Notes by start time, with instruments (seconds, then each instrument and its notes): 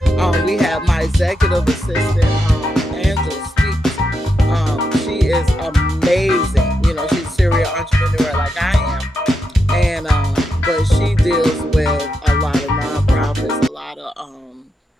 Already playing: alto saxophone C5
0.05 fingered electric bass F1, tonewheel organ G#3 C4 D#4 G4, kick, closed hi-hat
0.33 clean electric guitar D#4 G#4 C5, closed hi-hat
0.47 closed hi-hat
0.59 clean electric guitar D#4 G#4 C5, snare, clap
0.74 muted fingered electric bass stroke
0.87 fingered electric bass C2, muted clean electric guitar stroke, kick, closed hi-hat
1.01 muted clean electric guitar stroke, snare, closed hi-hat
1.14 fingered electric bass F2, kick, closed hi-hat
1.28 muted clean electric guitar stroke, closed hi-hat
1.41 fingered electric bass F2, clean electric guitar D#4 G#4 C5, kick, clap, closed hi-hat
1.55 fingered electric bass C2, muted clean electric guitar stroke, closed hi-hat
1.68 muted clean electric guitar stroke, snare, clap
1.82 fingered electric bass A#1, muted clean electric guitar stroke
1.95 fingered electric bass G#1, tonewheel organ G#3 C4 D#4 G4, clean electric guitar D#4 G#4 C5, open hi-hat
2.09 fingered electric bass G1, muted clean electric guitar stroke, closed hi-hat
2.22 fingered electric bass G#1, tonewheel organ A#3 C4 D#4 G4, clean electric guitar C4 G4 A#4, kick, crash
2.36 muted clean electric guitar stroke, snare
2.49 tonewheel organ A#3 C4 D#4 G4, muted clean electric guitar stroke, kick, closed hi-hat
2.63 clean electric guitar C4 G4 A#4, closed hi-hat
2.76 muted clean electric guitar stroke, snare, clap
2.90 muted clean electric guitar stroke, muted fingered electric bass stroke
3.04 fingered electric bass D#2, kick, closed hi-hat
3.16 clean electric guitar C4 G4 A#4, closed hi-hat
3.29 clean electric guitar C4 G4 A#4, closed hi-hat
3.44 muted clean electric guitar stroke, muted fingered electric bass stroke, closed hi-hat
3.57 fingered electric bass D#2, clean electric guitar C4 G4 A#4, kick, clap, closed hi-hat
3.70 muted clean electric guitar stroke, closed hi-hat
3.85 muted clean electric guitar stroke, muted fingered electric bass stroke, snare, clap
3.98 fingered electric bass A#1, clean electric guitar C4 G4 A#4, closed hi-hat
4.12 tonewheel organ A#3 C4 D#4 G4, muted clean electric guitar stroke, open hi-hat
4.25 fingered electric bass G1, muted clean electric guitar stroke, closed hi-hat
4.38 fingered electric bass G#1, tonewheel organ A#3 C4 D#4 G4, clean electric guitar C4 G4 A#4, kick, closed hi-hat
4.52 muted clean electric guitar stroke, snare
4.66 tonewheel organ A#3 C4 D#4 F4, muted clean electric guitar stroke, closed hi-hat
4.73 tonewheel organ G4
4.78 clean electric guitar C4 G4 A#4, closed hi-hat
4.92 muted clean electric guitar stroke, snare, clap
5.07 muted clean electric guitar stroke, muted fingered electric bass stroke
5.21 fingered electric bass D#2, kick, closed hi-hat
5.33 clean electric guitar C4 G4 A#4, closed hi-hat
5.47 clean electric guitar C4 G4 A#4, kick, closed hi-hat
5.61 muted clean electric guitar stroke, muted fingered electric bass stroke, closed hi-hat
5.75 fingered electric bass D#2, clean electric guitar C4 G4 A#4, kick, clap, closed hi-hat
5.89 muted clean electric guitar stroke, closed hi-hat
6.03 muted fingered electric bass stroke, muted clean electric guitar stroke, snare, clap
6.16 fingered electric bass A#1, muted clean electric guitar stroke, closed hi-hat
6.29 tonewheel organ A#3 C4 D#4 G4, clean electric guitar C4 G4 C5, open hi-hat
6.43 fingered electric bass B1, muted clean electric guitar stroke, closed hi-hat
6.57 fingered electric bass C2, clean electric guitar E4 A#4 D#5, kick, closed hi-hat
6.70 muted clean electric guitar stroke, closed hi-hat
6.84 muted clean electric guitar stroke, kick, closed hi-hat
6.98 clean electric guitar E4 A#4 D#5, closed hi-hat
7.10 muted clean electric guitar stroke, snare, clap
7.24 muted clean electric guitar stroke, muted fingered electric bass stroke, closed hi-hat
7.38 fingered electric bass G1, kick, closed hi-hat
7.51 clean electric guitar E4 A#4 D#5, snare, closed hi-hat
7.65 clean electric guitar E4 A#4 D#5, closed hi-hat
7.79 muted fingered electric bass stroke, muted clean electric guitar stroke
7.92 fingered electric bass G1, clean electric guitar E4 A#4 D#5, kick, clap, closed hi-hat
8.06 muted clean electric guitar stroke, closed hi-hat
8.19 muted fingered electric bass stroke, muted clean electric guitar stroke, snare, clap
8.32 fingered electric bass E1, clean electric guitar E4 A#4 D#5, closed hi-hat
8.46 muted clean electric guitar stroke, open hi-hat
8.60 fingered electric bass B1, muted clean electric guitar stroke, closed hi-hat
8.74 fingered electric bass C2, clean electric guitar E4 A#4 D#5, kick, closed hi-hat
8.87 muted clean electric guitar stroke, snare, closed hi-hat
9.00 muted clean electric guitar stroke, closed hi-hat
9.15 clean electric guitar E4 A#4 D#5, closed hi-hat
9.27 muted clean electric guitar stroke, snare, clap
9.42 muted clean electric guitar stroke, muted fingered electric bass stroke, closed hi-hat
9.55 fingered electric bass G1, kick, closed hi-hat
9.69 clean electric guitar E4 A#4 D#5, snare, closed hi-hat
9.82 muted clean electric guitar stroke, kick, closed hi-hat
9.96 muted clean electric guitar stroke, muted fingered electric bass stroke, closed hi-hat
10.09 fingered electric bass G1, clean electric guitar E4 A#4 D#5, kick, clap, closed hi-hat
10.23 muted clean electric guitar stroke, closed hi-hat
10.36 muted clean electric guitar stroke, muted fingered electric bass stroke, snare, clap
10.51 fingered electric bass E1, muted clean electric guitar stroke, closed hi-hat
10.63 clean electric guitar E4 A#4 E5, open hi-hat
10.77 fingered electric bass G1, muted clean electric guitar stroke, closed hi-hat
10.90 fingered electric bass G#1, tonewheel organ A#3 C4 D#4 G4, clean electric guitar C4 G4 A#4, kick, closed hi-hat
11.04 muted clean electric guitar stroke, closed hi-hat
11.17 tonewheel organ A#3 C4 D#4 G4, muted clean electric guitar stroke, kick, closed hi-hat
11.31 clean electric guitar C4 G4 A#4, closed hi-hat
11.45 muted clean electric guitar stroke, snare, clap
11.59 muted clean electric guitar stroke, muted fingered electric bass stroke
11.73 fingered electric bass D#2, kick, closed hi-hat
11.86 clean electric guitar C4 G4 A#4, snare, closed hi-hat
11.99 clean electric guitar C4 G4 A#4, closed hi-hat
12.13 muted clean electric guitar stroke, muted fingered electric bass stroke, closed hi-hat
12.26 fingered electric bass D#2, clean electric guitar C4 G4 A#4, kick, clap, closed hi-hat
12.41 muted clean electric guitar stroke, closed hi-hat
12.54 muted clean electric guitar stroke, muted fingered electric bass stroke, snare, clap
12.68 fingered electric bass A#1, clean electric guitar C4 G4 A#4
12.81 tonewheel organ A#3 C4 D#4 G4, muted clean electric guitar stroke, open hi-hat
12.95 fingered electric bass G1, muted clean electric guitar stroke, closed hi-hat
13.08 fingered electric bass G#1, tonewheel organ A#3 C4 D#4 G4, clean electric guitar C4 G4 A#4, kick, closed hi-hat
13.22 muted clean electric guitar stroke, snare
13.35 tonewheel organ A#3 C4 D#4 F#4, muted clean electric guitar stroke, closed hi-hat
13.44 tonewheel organ G4
13.49 clean electric guitar C4 G4 A#4, closed hi-hat
13.62 muted clean electric guitar stroke, snare, clap